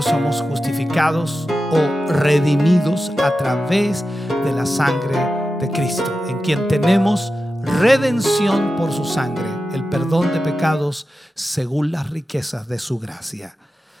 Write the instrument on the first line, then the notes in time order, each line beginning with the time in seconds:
hollow-body jazz guitar
0.06 A#2 A#3 C#4 F4 A#4
0.64 C#4
0.90 D#3
1.48 F3 G#4
1.75 F#3 C#4 D#4
2.33 D#4
2.60 G#3
3.18 A#3 C#5
3.44 B2 F#3 D#4 F#4
4.30 C#3 A#4
4.87 D#3 B4
5.13 F3 G#3 D#4 F4
5.73 F4
5.97 F#3 A#4
6.56 G#3
6.83 A#2 B4
7.66 D3
8.24 D#3 G#4
8.51 E3 G#3 C#4 F#4
9.10 F#4
9.36 F#3
9.94 E3
10.21 D#3 F#3 C#4 D#4